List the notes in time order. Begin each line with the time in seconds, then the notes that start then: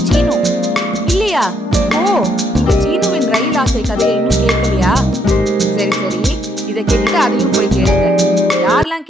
0.08 A#1 G#3 A#3 D4 F4 G#4, kick
0.13 C5 D5, shaker
0.31 shaker
0.43 low conga, shaker
0.63 shaker
0.76 cross-stick, shaker
0.94 high conga, shaker
1.08 kick, shaker
1.28 shaker
1.42 shaker
1.71 A#3 F4 G#4 C5 D5, kick, high conga, low conga, shaker
1.88 A#3 F4 G#4, cross-stick
1.92 C5 G5, shaker
2.06 shaker
2.23 low conga, shaker
2.38 shaker
2.55 D2, high conga, shaker
2.66 C2 C3 G3 C4 D#4 G4 A#4, kick
2.71 D5 D#5, shaker
3.02 low conga, shaker
3.21 shaker
3.34 cross-stick, shaker
3.52 high conga, shaker
3.66 kick, shaker
3.84 kick, shaker
3.95 C4 G4 A#4
4.00 D5 D#5, shaker
4.30 C2, high conga, low conga, shaker
4.49 cross-stick, shaker
4.64 shaker
4.81 low conga, shaker
4.95 C2, shaker
5.13 high conga, shaker
5.24 G#1 G#3 C4 D#4 G4, kick, shaker
5.29 A#4 C5
5.46 shaker
5.60 low conga, shaker
5.79 shaker
5.92 cross-stick, shaker
6.10 high conga, shaker
6.24 kick, shaker
6.43 shaker
6.57 shaker
6.87 G#3 D#4 G4 A#4 C5, kick, high conga, low conga, shaker
7.07 cross-stick, shaker
7.21 shaker
7.39 low conga, shaker
7.52 G#3 D#4 G4 A#4 C5, shaker
7.71 C2, high conga, shaker
7.82 F1 F3 G#3 C4 D#4 F4 G4, kick
7.86 D#4 G#4 D5, shaker
8.19 low conga, shaker
8.37 shaker
8.50 C5, cross-stick, shaker
8.68 G#4, muted conga, high conga, shaker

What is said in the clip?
சீனு. இல்லையா? ஓ நீங்க சீனுவின் ரயில் ஆசை கதையை இன்னும் கேட்கலையா? சரி சரி. இதை கேட்டுட்டு அதையும் போய் கேளுங்க. யாரெல்லாம்